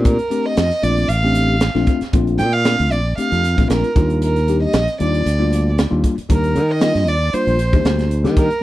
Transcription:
0.00 0.17 A#2 medium
0.00 0.17 A3 medium
0.00 0.17 C4 medium
0.00 0.17 D4 medium
0.00 0.17 G4 medium
0.05 0.47 A#4 medium
0.05 kick medium
0.05 closed hi-hat medium
0.19 closed hi-hat soft
0.30 0.63 A3 medium
0.30 0.63 C4 medium
0.30 0.63 D4 medium
0.30 0.63 G4 medium
0.30 closed hi-hat medium
0.46 0.85 D#5 medium
0.57 0.70 F2 medium
0.57 snare medium
0.57 closed hi-hat medium
0.71 closed hi-hat soft
0.82 1.07 A#1 medium
0.82 1.07 A3 medium
0.82 1.07 C4 medium
0.82 1.07 D4 medium
0.82 1.07 F4 medium
0.82 1.10 D5 medium
0.82 closed hi-hat medium
0.97 closed hi-hat soft
1.08 1.68 A1 medium
1.08 1.87 F5 medium
1.08 closed hi-hat medium
1.24 1.55 A3 medium
1.24 1.55 C4 medium
1.24 1.55 D4 medium
1.24 1.55 G4 medium
1.35 closed hi-hat medium
1.61 snare medium
1.61 closed hi-hat medium
1.75 1.86 A#1 medium
1.75 1.99 A3 medium
1.75 1.99 C4 medium
1.75 1.99 D4 medium
1.75 1.99 F4 medium
1.75 snare soft
1.87 kick medium
1.87 closed hi-hat medium
2.01 muted fingered electric bass stroke soft
2.01 snare soft
2.01 closed hi-hat soft
2.13 2.40 A#1 medium
2.13 2.46 A3 medium
2.13 2.46 C4 medium
2.13 2.46 D4 medium
2.13 2.46 F4 medium
2.13 kick loud
2.13 closed hi-hat medium
2.27 closed hi-hat soft
2.39 2.75 A#2 medium
2.39 2.54 G5 medium
2.39 closed hi-hat medium
2.53 2.93 F5 loud
2.65 2.98 A3 medium
2.65 2.98 C4 medium
2.65 2.98 D4 medium
2.65 2.98 F4 medium
2.65 snare medium
2.65 closed hi-hat medium
2.79 2.92 D2 medium
2.79 closed hi-hat soft
2.91 3.15 A#1 medium
2.91 3.17 D5 medium
2.91 closed hi-hat soft
3.17 3.41 A3 medium
3.17 3.42 C4 medium
3.17 3.42 D4 medium
3.17 3.42 G4 medium
3.17 3.66 F5 medium
3.17 muted fingered electric bass stroke soft
3.17 closed hi-hat medium
3.32 3.55 F2 medium
3.32 closed hi-hat soft
3.44 closed hi-hat medium
3.57 3.69 A#1 medium
3.57 3.88 A3 medium
3.57 3.89 C4 medium
3.57 3.89 D4 medium
3.57 3.89 F4 medium
3.57 kick medium
3.57 closed hi-hat soft
3.70 3.82 A#1 medium
3.70 4.07 A#4 medium
3.70 snare medium
3.70 closed hi-hat medium
3.84 closed hi-hat soft
3.95 4.65 D#2 medium
3.95 4.38 G3 medium
3.95 4.38 A#3 medium
3.95 4.38 D4 medium
3.95 4.38 F4 medium
3.95 kick medium
3.95 closed hi-hat medium
4.10 closed hi-hat soft
4.22 4.60 A#4 medium
4.22 closed hi-hat medium
4.36 closed hi-hat soft
4.48 4.80 G3 medium
4.48 4.80 A#3 medium
4.48 4.80 D4 medium
4.48 4.80 G4 medium
4.48 closed hi-hat medium
4.63 4.98 D#5 medium
4.73 4.86 A#1 medium
4.73 snare loud
4.73 closed hi-hat medium
4.88 closed hi-hat soft
5.00 5.23 D#2 medium
5.00 5.23 G3 medium
5.00 5.24 A#3 medium
5.00 5.24 D4 medium
5.00 5.24 F4 medium
5.00 5.74 D5 medium
5.00 closed hi-hat medium
5.14 closed hi-hat soft
5.26 5.85 D2 medium
5.26 closed hi-hat medium
5.39 5.70 G3 medium
5.39 5.70 A#3 medium
5.39 5.71 D4 medium
5.39 5.71 F4 medium
5.53 closed hi-hat medium
5.78 snare loud
5.78 closed hi-hat medium
5.90 6.02 D#2 medium
5.90 6.14 G3 medium
5.90 6.14 A#3 medium
5.90 6.15 D4 medium
5.90 6.15 F4 medium
6.04 kick medium
6.04 closed hi-hat medium
6.18 muted fingered electric bass stroke soft
6.18 closed hi-hat soft
6.29 6.57 D#2 medium
6.29 6.61 G3 medium
6.29 6.61 A#3 medium
6.29 6.61 D4 medium
6.29 6.62 G4 medium
6.29 6.73 A#4 medium
6.29 kick medium
6.29 closed hi-hat medium
6.44 closed hi-hat soft
6.55 6.91 D#3 medium
6.55 closed hi-hat medium
6.71 7.10 D#5 medium
6.71 7.11 D#5 medium
6.80 7.13 G3 medium
6.80 7.13 A#3 medium
6.80 7.13 D4 medium
6.80 7.14 F4 medium
6.80 snare loud
6.80 closed hi-hat medium
6.95 7.07 G2 medium
6.95 snare soft
6.95 closed hi-hat soft
7.07 7.31 D#2 medium
7.07 7.35 D5 medium
7.07 7.36 D5 medium
7.07 closed hi-hat medium
7.33 7.57 G3 medium
7.33 7.57 A#3 medium
7.33 7.57 D4 medium
7.33 7.58 F4 medium
7.33 8.11 C5 medium
7.33 8.12 C5 medium
7.33 muted fingered electric bass stroke soft
7.33 closed hi-hat medium
7.47 7.70 A#1 medium
7.47 closed hi-hat soft
7.59 closed hi-hat medium
7.72 7.84 D#2 medium
7.72 8.04 G3 medium
7.72 8.04 A#3 medium
7.72 8.04 D4 medium
7.72 8.04 G4 medium
7.72 kick medium
7.72 closed hi-hat soft
7.85 8.26 D2 medium
7.85 snare loud
7.85 closed hi-hat medium
7.99 snare soft
7.99 closed hi-hat soft
8.11 closed hi-hat medium
8.24 8.48 D#3 medium
8.24 8.48 G3 medium
8.24 8.48 A#3 medium
8.24 8.48 D4 medium
8.24 8.48 G4 medium
8.24 snare soft
8.24 closed hi-hat soft
8.37 8.62 A#4 medium
8.37 kick loud
8.37 closed hi-hat medium
8.51 closed hi-hat soft

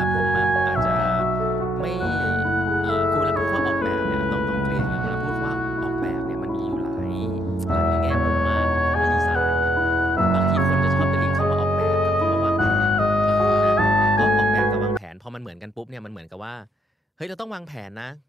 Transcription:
0.00 0.72 F#1 medium
0.00 0.78 F#3 soft
0.00 0.26 F#4 soft
0.00 0.77 G#5 medium
0.14 0.47 A#4 soft
0.35 0.68 F#4 soft
0.56 0.76 C#5 soft
0.76 1.98 B1 medium
0.76 1.59 E5 medium
0.98 1.31 F#3 soft
1.19 1.52 F#4 soft
1.40 1.72 A4 soft
1.60 1.93 F#4 soft
1.80 2.01 C#5 soft
2.01 4.75 F#1 medium
2.01 2.91 F#5 medium
2.24 2.58 A3 soft
2.45 2.80 E4 soft
2.67 3.03 G#4 soft
2.89 3.26 A4 soft
2.89 3.38 E5 medium
3.13 3.49 G#4 soft
3.35 3.72 E4 soft
3.35 3.83 C#5 medium
3.58 3.95 C#4 soft
3.81 4.19 A3 soft
3.81 4.79 B4 medium
4.05 4.43 C#2 soft
4.29 4.68 A3 soft
4.54 4.78 C#2 soft
4.78 7.65 B1 soft
4.78 6.23 F#4 medium
5.04 5.44 A3 soft
5.29 5.68 E4 soft
5.54 5.92 F#4 soft
5.78 6.16 E4 soft
6.02 6.40 C#4 soft
6.25 6.63 F#4 soft
6.49 6.88 E4 soft
6.73 7.12 C#4 soft
6.97 7.37 F#2 soft
7.22 7.60 A3 soft
7.46 7.69 F#2 soft
7.69 10.14 E1 medium
7.69 10.14 E2 medium
7.69 8.09 E5 medium
8.10 8.81 B2 soft
8.10 8.96 C#5 medium
8.55 9.21 D#4 soft
8.95 9.61 G#4 medium
8.95 9.37 G#5 medium
9.35 10.01 B4 soft
9.35 10.16 F#5 medium
9.76 10.17 E4 soft
10.17 12.56 F#1 medium
10.17 12.56 F#2 medium
10.17 10.59 E5 medium
10.57 11.24 C#3 soft
10.57 11.41 C#5 medium
10.99 11.64 C#4 soft
11.39 12.05 G#4 medium
11.39 12.58 D#5 medium
11.80 12.44 A4 medium
12.21 12.60 E4 soft
12.59 13.74 G#1 medium
12.59 13.00 F#5 medium
12.99 13.63 G#3 soft
12.99 13.80 D#5 loud
13.39 13.75 F#4 medium
13.39 13.75 G#4 medium
13.78 14.94 G#1 medium
13.78 14.17 A5 medium
14.18 14.82 A3 medium
14.18 14.69 G#5 medium
14.58 14.93 F#4 medium
14.58 14.93 B4 medium

